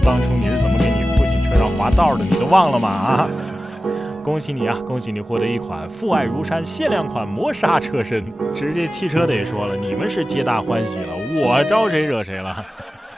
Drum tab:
HH |x-xxx-x-x-x-x-x-|----------------|----------------|----------------|
SD |----o-------o---|----------------|----------------|----------------|
BD |o-----o-o-o-----|----------------|----------------|----------------|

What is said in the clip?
当初你是怎么给你父亲车上划道的？你都忘了吗？啊！恭喜你啊！恭喜你获得一款父爱如山限量款磨砂车身。直接汽车得说了，你们是皆大欢喜了，我招谁惹谁了？